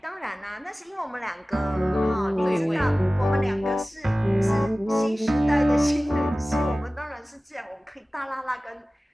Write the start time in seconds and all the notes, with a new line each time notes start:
1.52 D2
1.74 F#3
1.93 F#3 A3 D4
2.14 G3
2.35 F#3 A3 D4
2.56 E3
2.78 G1 D3
2.98 F#3
3.20 G3 B3 D4
3.62 G3 B3 D4
4.04 A1
4.24 G3
4.46 E3 A3 C#4
4.67 A3
4.77 G3
4.85 E3 A3 C#4
5.18 A3
5.28 D2 D4
5.67 F#3 A3 D4
6.08 E2 F#3 A3 D4
6.31 D2
6.51 D2 F#3 A3 D4